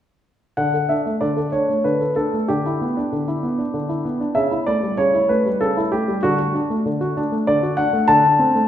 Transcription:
grand piano
0.57 D3 F#5
0.74 A4
0.89 D4 E5
1.06 A3
1.21 D3 D5
1.37 A4
1.52 D4 C#5
1.69 A3
1.84 D3 B4
2.01 A4
2.16 D4 A4
2.33 A3
2.48 D3 G4
2.66 E4
2.81 B3
2.97 D4
3.13 D3
3.28 E4
3.43 B3
3.58 D4
3.74 D3
3.89 E4
4.05 B3
4.20 D4
4.35 C#3 E5
4.51 E4
4.67 A3 D5
4.83 G3
4.97 C#3 C#5
5.14 E4
5.29 A3 B4
5.46 G3
5.61 C#3 A4
5.77 E4
5.92 A3 G4
6.08 G3
6.23 D3 F#4
6.39 F#4
6.55 D4
6.70 A3
6.86 D3
7.01 F#4
7.17 D4
7.32 A3
7.47 D3 D5
7.63 F#4
7.77 D4 F#5
7.93 A3
8.08 D3 A5
8.24 D4
8.39 C4
8.55 A3

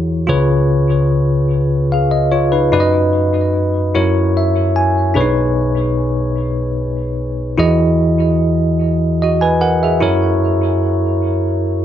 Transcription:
tine electric piano
Already playing: E2 E3 E4 F#4 G#4 C#5
0.27 C#2 C#3 F4 G#4 B4 C#5
1.92 G#4 F5
2.11 D#5
2.32 F4 C#5
2.52 D#4 B4
2.72 F#2 D#4 F#4 B4 D5
2.80 D#5
3.95 F#2 E4 F#4 A#4 C#5
4.37 E5
4.76 G#5
5.14 B1 B2 D4 G#4 B4 C#5
5.20 D#4
7.58 E2 E3 E4 F#4 G#4 D#5
9.22 F#4 D#5
9.41 B4 G#5
9.61 A#4 F#5
9.83 G#4 E5
10.00 F#2 E4 F#4 A#4 C#5

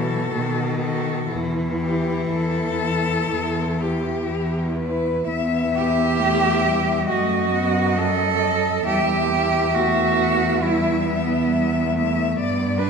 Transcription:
cello
Already playing: B2 E3 F#4 A4
0.33 B2 D#3
0.79 F#4 A4
1.30 E2 E3
1.81 E4 G4
2.31 E2 A4
2.84 E4
3.30 E2
3.81 E4 G4
4.30 E2
4.79 E4 B4
5.27 E2 B3 E5
5.49 E5
5.72 G4 E5
5.93 E5
6.15 A3 E5
6.39 E5
6.62 G3 E5
6.85 E5
7.06 F#2 A3 F#4 D#5
7.28 D#5
7.51 B3 D#5
7.71 D#5
7.95 F#3 A4 D#5
8.19 D#5
8.41 D#5
8.60 D#5
8.84 E2 G3 G4 E5
9.04 E5
9.28 B3 E5
9.52 E5
9.74 A3 F#4 E5
9.96 E5
10.18 E5
10.41 E5
10.62 G3 E4 E5
10.84 E5
11.07 B3 E5
11.29 E5
11.49 G3 E5
11.73 E5
11.94 A3 E5
12.17 E5
12.35 G2 B3
12.40 D5
12.59 D5
12.78 D4 B4 D5

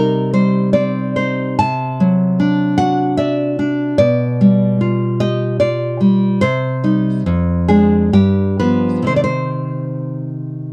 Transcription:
nylon-string guitar
Already playing: C3 G3 D#4 A#4
0.34 G3 C5
0.73 C4 D5
1.16 D#4 C5
1.59 C3 A5
2.00 F#3
2.40 D4
2.78 F#4 F#5
3.17 D5 E5
3.59 D4
3.98 B2 D5
4.41 G3
4.81 F4
5.20 G4 D#5
5.60 F4 D5
6.01 G3
6.41 C3 C5
6.84 G3 D#4
7.26 F2
7.68 G#3 D4 G#4
8.13 G2 G4
8.60 F3 B3 B4
9.02 C3 D#3 C4
9.07 C5
9.16 D5
9.24 C5

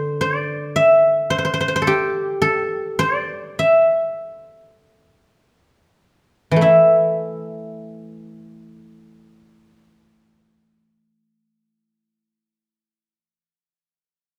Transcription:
guzheng
Already playing: D3 C5 D5
0.21 D5
0.76 E5
1.30 C5
1.38 C5
1.45 C5
1.54 C5
1.61 C5
1.68 C5
1.76 C5
1.82 A4
1.87 G4
2.42 A4
2.99 C5
3.16 D5
3.59 E5
6.51 E3
6.56 A3
6.61 E4 E5

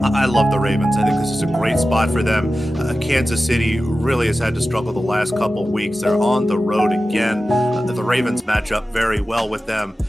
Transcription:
grand piano
Already playing: C#2 C#3 E5
0.00 G#2
0.34 C#3 E5 G#5
0.69 G#2
0.84 G#5
1.02 C#3 F#5
1.39 E3
1.54 E5
1.72 D#2 B4 D#5
2.09 B2
2.43 D#3
2.79 B2
3.15 D#2
3.51 A#2
3.87 D#3
4.24 A#2
4.60 B2
4.96 F#3
5.32 G#3 D#5
5.68 F#3
6.05 G#3 G#4 D#5
6.41 F#3
6.77 G#3 F#5
7.13 D#4
7.49 B2 D#5 G#5
7.84 F#3
8.20 B3

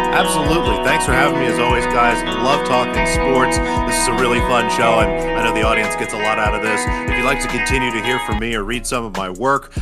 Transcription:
clean electric guitar
Already playing: E3 F#3 B3 D#4
0.19 F#3
0.42 B3
0.65 F#3
0.89 D#4
1.12 E3 D#4
1.35 B3
1.58 D#4
1.81 B3
2.04 D#4
2.27 F#3
2.50 B3
2.73 D#4
2.96 E3 D#4
3.20 B3
3.43 D#4
3.66 B3
3.89 D#4
4.12 F#3
4.35 B3
4.59 D#4
4.82 E3
5.27 D#4
5.74 G#4
6.20 D#4
6.66 B3
7.12 G#4
7.58 D#4
8.04 G#4

